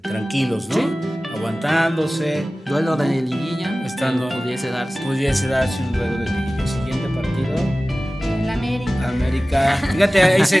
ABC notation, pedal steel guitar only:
X:1
M:4/4
L:1/8
Q:"Swing" 1/4=184
K:G
V:1 name="Pedal steel guitar"
g3 z e3 d | e2 d c3 z2 | g3 z e2 g2 | a2 =f g3 a2 |
g2 a2 g2 g2 | e2 d2 c e3 | d2 e2 B2 z2 | z6 a2 |]